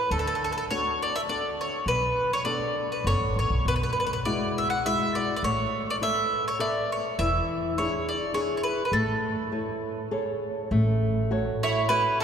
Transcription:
Already playing: B4
0.11 D2 D3 A4
0.19 A4
0.27 A4
0.35 A4
0.44 A4
0.52 A4
0.58 A4
0.71 D4 F#4 A4 C#5
1.02 D5
1.16 E5
1.29 D4 F#4 A4 D5
1.61 C#5
1.86 B1 B2 B4
2.33 C#5
2.45 B3 D4 A4 D5
2.92 B4
3.04 F#1 B3 D4 A4 C#5
3.21 G#1
3.36 A1 C#5
3.50 B1
3.65 B1 B2 B4
3.76 B4
3.83 B4
3.93 B4
4.00 B4
4.07 B4
4.13 B4
4.25 G#3 E4 F#4 D5
4.58 E5
4.70 F#5
4.85 G#3 E4 F#4 E5
5.15 D5
5.36 D5
5.43 A1 A3 C#5
5.90 D5
6.01 A4 B4 C#5 E5
6.48 C#5
6.59 A4 B4 D5 E5
6.92 C#5
7.19 E1 E3 E5
7.78 D4 E4 G#4 C#5
8.09 D5
8.34 D4 E4 G#4 C#5
8.57 C#5
8.63 B4
8.85 B4
8.92 A1 A3 A4
9.52 E4 A4 C#5
10.11 G#4 A4 C#5
10.71 A1 A3
11.31 F#4 A4 C#5
11.63 E4 C#5
11.89 E4 F#4 A4 B4 C#5
12.20 A4

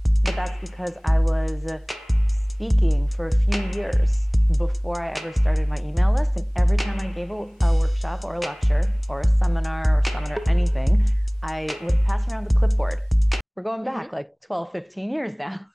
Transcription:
0.05 kick, closed hi-hat
0.16 closed hi-hat
0.26 clap, closed hi-hat
0.46 closed hi-hat
0.66 closed hi-hat
0.87 closed hi-hat
1.07 kick, closed hi-hat
1.27 closed hi-hat
1.48 closed hi-hat
1.68 closed hi-hat
1.89 clap, closed hi-hat
2.09 kick, closed hi-hat
2.29 closed hi-hat
2.50 closed hi-hat
2.70 kick, closed hi-hat
2.91 closed hi-hat
3.11 closed hi-hat
3.32 kick, closed hi-hat
3.52 clap, closed hi-hat
3.73 closed hi-hat
3.93 kick, closed hi-hat
4.13 closed hi-hat
4.34 kick, closed hi-hat
4.54 closed hi-hat
4.75 closed hi-hat
4.95 closed hi-hat
5.15 clap, closed hi-hat
5.36 kick, closed hi-hat
5.56 closed hi-hat
5.76 closed hi-hat
5.97 kick, closed hi-hat
6.17 closed hi-hat
6.38 closed hi-hat
6.58 kick, closed hi-hat
6.68 closed hi-hat
6.79 clap, closed hi-hat
6.99 closed hi-hat
7.60 kick, closed hi-hat, crash
7.81 closed hi-hat
8.01 closed hi-hat
8.22 closed hi-hat
8.42 clap, closed hi-hat
8.63 kick, closed hi-hat
8.83 closed hi-hat
9.03 closed hi-hat
9.24 kick, closed hi-hat
9.44 closed hi-hat
9.64 closed hi-hat
9.85 kick, closed hi-hat
10.05 clap, closed hi-hat
10.26 closed hi-hat
10.36 cross-stick
10.46 kick, closed hi-hat
10.66 closed hi-hat
10.87 kick, closed hi-hat
11.07 closed hi-hat
11.28 closed hi-hat
11.48 closed hi-hat
11.69 clap, closed hi-hat
11.89 kick, closed hi-hat
12.09 closed hi-hat
12.30 closed hi-hat
12.50 kick, closed hi-hat
12.71 closed hi-hat
12.91 closed hi-hat
13.11 kick, closed hi-hat
13.22 closed hi-hat
13.32 clap, closed hi-hat

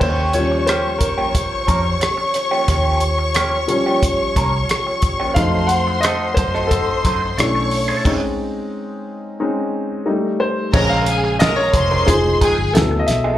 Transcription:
0.00 D#2 F3 A#3 C#4 G4 C5 C#5 C#6, kick, crash
0.33 F3 G3 C#4 C#5, closed hi-hat
0.52 muted clean electric guitar stroke
0.59 C#5
0.67 F3 A#3 C#4 G4 C5, cross-stick, closed hi-hat
0.98 F2 A#4, muted clean electric guitar stroke, kick, closed hi-hat
1.18 F3 A#3 C#4 G4
1.34 muted clean electric guitar stroke, kick, closed hi-hat
1.67 F2 F3 A#3 C#4 A#4, kick, closed hi-hat
1.84 muted clean electric guitar stroke
2.01 muted clean electric guitar stroke, cross-stick, closed hi-hat
2.17 muted clean electric guitar stroke
2.34 cross-stick, closed hi-hat
2.51 F3 A#3 C#4 G4
2.68 D#2 F3 A#3 C#4 G4, kick, closed hi-hat
3.00 closed hi-hat
3.18 muted clean electric guitar stroke
3.34 F3 A#3 C#4 G4, cross-stick, closed hi-hat
3.68 A#1 F3 G3 C#4, muted clean electric guitar stroke, closed hi-hat
3.86 F3 A#3 C#4 G4
4.03 muted clean electric guitar stroke, kick, closed hi-hat
4.36 C2 F3 A#3 C#4 A#4, kick, closed hi-hat
4.53 muted clean electric guitar stroke
4.69 muted clean electric guitar stroke, cross-stick, closed hi-hat
4.87 muted clean electric guitar stroke
5.02 kick, closed hi-hat
5.20 F3 A#3 C#4 G4
5.34 F2 F#3 A3 C4 D#4 A4 C5 F5 C6, kick, closed hi-hat
5.67 F#5, closed hi-hat
5.87 muted clean electric guitar stroke
6.01 F#3 C4 D#5, closed hi-hat
6.05 D#4 A4, cross-stick
6.34 F#2 C5 C6, muted clean electric guitar stroke, kick, closed hi-hat
6.54 F#3 C4 D#4 A4, cross-stick
6.67 A4, kick
6.71 muted clean electric guitar stroke, closed hi-hat
7.05 F#2 F#3 C4 D#4 C5, kick, closed hi-hat
7.22 muted clean electric guitar stroke
7.37 B1 A3 C#4 D4 E4 C#5 C#6, muted clean electric guitar stroke, cross-stick, closed hi-hat
7.55 muted clean electric guitar stroke
7.71 open hi-hat
7.88 D4 E4 A4 C#5
8.04 G#3 C4 C#4 D#4, kick, crash
9.40 G#3 C4 C#4 D#4
10.06 G3 A3 D#4
10.40 C5
10.73 A#1 C#3 G#3 C#4 F4 A#4 C5 C#5 A#5, kick, crash
10.89 F5
11.06 G#4 G#5, closed hi-hat
11.24 muted clean electric guitar stroke
11.39 G#3 C#4 F4 A#4 D#5 A#5, snare, closed hi-hat
11.56 C#5
11.73 F1 C5 C6, muted clean electric guitar stroke, kick, closed hi-hat
11.91 G#3 C#4 F4 A#4
12.06 F1 F3 G#3 D#4 G#4, muted clean electric guitar stroke, kick, closed hi-hat
12.41 D#3 G#3 C4 G#4 G#5, muted fingered electric bass stroke, kick, closed hi-hat
12.57 G1, muted clean electric guitar stroke
12.73 D2 F#3 B3 E4 A4, muted clean electric guitar stroke, snare, closed hi-hat
12.91 muted clean electric guitar stroke
12.99 D#5
13.06 B1 E5, snare, closed hi-hat
13.24 F#3 B3 E4 A4

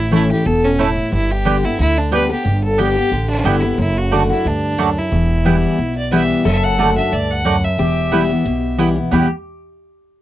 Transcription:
Already playing: A1 A2 E4
0.11 E3 A3 C#4 E4 C#5 A5
0.30 C#4 E4 G4
0.45 E1 B2 A4
0.65 C#4
0.79 A2 A3 E4 C#5 A5
1.12 G1 G2 E4
1.31 G4
1.45 D3 G3 B3 G4 D5 G5
1.63 B3 E4 G4
1.79 D2 D3 E4
1.98 D4
2.11 D3 G3 B3 G4 B4 D5 G5
2.29 B3 G4
2.45 G1 G2
2.64 A4
2.78 D3 G3 B3 G4 D5 G5
2.97 B3 G4
3.12 A1 D3
3.30 D4
3.44 G1 D3 G3 B3 E4 G4 D5 G5
3.62 B3 G4
3.78 F#1 F#2 E4
3.98 F#4
4.11 D3 A3 D4 F#4 D5 A5
4.29 D4 E4 F#4
4.45 D2 G2 D4
4.78 F#2 A3 F#4 D5 A5
4.98 E4
5.12 E1 E2
5.45 E3 G3 B3 E4 B4 G5
5.78 B1 B2
5.98 D5
6.12 E3 G3 B3 E4 B4 E5 G5
6.45 F#1 F#2 A4 E5
6.64 F#5
6.78 D3 A3 D4 F#4 D5 A5
6.96 D4 F#4 E5
7.12 D2 G2 D5
7.31 F#5
7.45 F#2 A3 F#4 D5 A5
7.64 E5
7.78 E1 E2 G4
8.11 E3 G3 B3 E4 B4 G5
8.29 B3 E4
8.45 B1 B2
8.78 E3 G3 B3 E4 B4 G5
8.96 B3 E4
9.11 E2 B2 E3 G3 B3 E4 G4 B4 G5

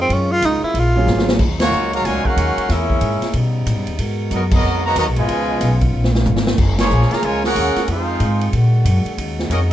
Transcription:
Already playing: C#3 D#3 G#3 F4
0.01 C4
0.09 F#2 C#4, kick, ride
0.32 F4
0.42 C#2 D#4, kick, hi-hat pedal, ride
0.63 E4, muted upright bass stroke
0.74 A#1, kick, ride
0.79 F4
0.96 F#3 A#3 C#4 F4 G#4
1.07 G#1, snare, hi-hat pedal
1.18 snare
1.28 snare
1.39 D#2 C#3 F#3 G#3 D#4, kick, crash
1.60 F#3 A#3 C#4 F4 F#4 C#5, snare, ride
1.72 C#2, hi-hat pedal
1.93 C#3 F#3 A#3 F#4 C#5 F5 A#5, ride
2.04 C#2 A#2 C#3 G#3 F#4 C#5 F5 G#5, kick, snare, ride
2.25 A#3 C#4 F#4 A#4 F5 F#5, muted upright bass stroke, kick
2.36 D#2, kick, hi-hat pedal, ride
2.57 muted upright bass stroke, ride
2.69 E2 G#3 A#3 C#4 E4 G#4 A#4 E5, kick, snare, ride
2.90 kick
3.01 G#2, kick, hi-hat pedal, ride
3.22 muted upright bass stroke, snare, ride
3.33 B2 G3 B3 D#4, kick, ride
3.66 A2, kick, hi-hat pedal, ride
3.76 G2
3.87 D#2, ride
3.99 G#2 B2 G#3 F#4 A#4, kick, ride
4.31 F#2 F#3 B3 D#4 F#4 A#4 D#5, kick, hi-hat pedal, ride
4.51 F#3 B3 D#4 F#4 A#4 D#5, kick, crash
4.63 F2
4.84 D#3 F#3 A#3 F#4 B4 D#5 A#5
4.96 D#2 D#3 F#3 A#3 F#4 B4 D#5 A#5, kick, hi-hat pedal, ride
5.07 B1
5.16 G#1 B2 F3 G#3 F4 B4 D#5 G#5, ride
5.28 C#2 D#3 B3 C#4 F4, kick, ride
5.61 B1, kick, snare, hi-hat pedal, ride
5.81 kick, ride
5.93 A#1
6.04 snare
6.15 snare
6.25 G#1, hi-hat pedal, mid tom
6.36 snare
6.47 snare
6.58 F#1 C#3 G#3 A#3 G#4, kick, crash
6.78 F3 A#3 C#4 F4 G#4 C#5, snare, ride
6.90 A#1, hi-hat pedal
7.02 snare
7.10 C#3 F3 A#3 G#4 C#5 F5 A#5, muted upright bass stroke, snare, ride
7.23 C#2 C#3 F3 G#3 F4 A#4 C#5 G#5, kick, ride
7.43 A#3 C#4 F#4 G#4 A#4 F#5, snare
7.55 D#2, kick, hi-hat pedal, ride
7.76 muted upright bass stroke, snare, ride
7.88 F2 D#3 G#3 C4 D#4 F4 G#4 C5 F5, kick, ride
8.20 G#2, kick, hi-hat pedal, ride
8.41 ride
8.53 A#2 D3 A#3 F#4, kick, ride
8.85 F#2, kick, hi-hat pedal, ride
9.05 muted upright bass stroke, ride
9.17 D#2 C#3 D#4 F#4, kick, ride
9.39 snare
9.50 F2 F#3 A#3 C#4 D#4 F#4 A#4 D#5, kick, hi-hat pedal, ride

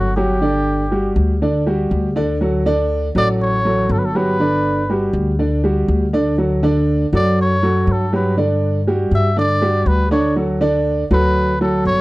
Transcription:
Already playing: G1 F#4
0.16 F#3 F#4 G4
0.41 D3 D4 D5
0.91 G3 F#4 G4
1.16 D2
1.42 D3 D4 D5
1.66 G3 F#4 G4
1.91 D2
2.16 D3 D4 D5
2.41 F#3 F#4 A4
2.66 D3 D4 D5
3.15 A1 F#3 F#4 A4 D5
3.42 C#5
3.65 F#3 F#4 A4
3.89 G1 A4
3.98 B4
4.05 A4
4.15 F#3 F#4 G4 B4
4.40 D3 D4 D5
4.89 G3 F#4 G4
5.13 D2
5.39 D3 D4 D5
5.64 G3 F#4 G4
5.88 D2
6.13 D3 D4 D5
6.38 F#3 F#4 A4
6.63 D3 D4 D5
7.13 F#2 F#3 F#4 A4 D5
7.41 C#5
7.63 F#3 F#4 A4
7.87 G2
7.92 A4
8.13 F#3 F#4 G4 B4
8.37 D3 D4 D5
8.87 G3 F#4 G4
9.11 G2 E5
9.37 D3 D4 D5
9.62 G3 F#4 G4
9.86 D2 B4
10.11 D3 D4 C#5 D5
10.36 F#3 F#4 A4
10.61 D3 D4 D5
11.11 D2 F#3 F#4 A4 B4
11.61 F#3 F#4 A4
11.85 G1 C#5

